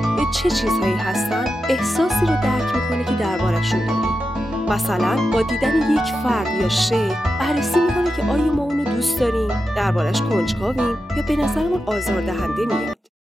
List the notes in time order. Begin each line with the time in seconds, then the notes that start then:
Already playing: A2 E3 A3 C#4 E4 A4
0.03 A3 D6
0.18 E1 E2 A4 C#6
0.35 C#4 E5
0.49 E3 A3 C#4 E4 A5
0.67 A3 C#4 E4 C#6
0.82 G#1 G#3 B3 B5
0.99 E4 A5
1.14 G#3 B3 E4 G#5
1.31 B3 E4 F#5
1.46 E2 B3 E4 G#5
1.63 E4 E5
1.78 G#3 B3 E4 D5
1.95 B3 E4 F#5
2.10 G#1 G#3 B3 G#5
2.27 E4 F#5
2.42 G#3 B3 E4 E5
2.59 E4 D5
2.74 E2 B3 E4 E5
2.92 E4 G#4
3.06 G#3 B3 E4 B4
3.23 B3 E4 E5
3.39 A1 A2 A3 C#5
3.56 E4 E5
3.71 E3 A3 C#4 E4 A4 A5
3.88 A3 C#4 E4 C#6
4.03 E1 E2 A4 C#6
4.20 C#4
4.35 E3 A3 C#4 E4
4.52 A3 C#4 E4
4.67 A1 A2 A3
4.85 C#4
4.99 E3 A3 C#4 E4 D6
5.16 C#4 E4 C6
5.31 E1 E2 A4 C#6
5.49 E4 B5
5.63 E3 A3 C#4 E4 A5
5.80 C#4 E4 A4 G#5
5.96 D2 D3 A3 F#5
6.13 D4
6.28 D3 A3 D4 F#4
6.45 D4 F#4 A4 E5
6.60 A1 G#2 D4 D5
6.77 F#4
6.92 F#2 A4
7.10 F#4 D5
7.24 E2 B3 E5
7.42 E4 F#5
7.56 E3 G#3 B3 E4 G#5
7.74 B3 E4 A5
7.88 B1 B2 E4 G#5
8.06 E4 E5
8.21 E3 G#3 B3 E4
8.38 B3 E4
8.53 E2
8.70 E5
8.85 E3 G#3 B3 E4
9.02 B3 E4
9.17 B1 F#2 D5
9.49 G#2 B3 E4 E5
9.66 D5
9.81 A1 A2
9.98 C#5
10.13 E3 A3 C#4 E4
10.30 C#4 E4 E5
10.45 E1 G#2
10.77 F#2 A3 C#4 E4 D5
11.10 E1 E2 E5
11.27 D5
11.41 E3 G#3 B3 E4
11.59 B3 E4 B4
11.74 B1 B2
11.91 E5
12.05 E3 G#3 B3 E4
12.38 D2 D3 D5
12.70 D3 A3 D4 F#4 E5
12.87 D4 F#4 D5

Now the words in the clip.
یا چه چیزهایی هستن احساسی رو درک می‌کنه که دربارشون داریم. مثلا با دیدن یک فرد یا شی بررسی می‌کنه که آیا ما اونو دوست داریم، دربارش کنجکاویم یا به نظرمون آزاردهنده میاد.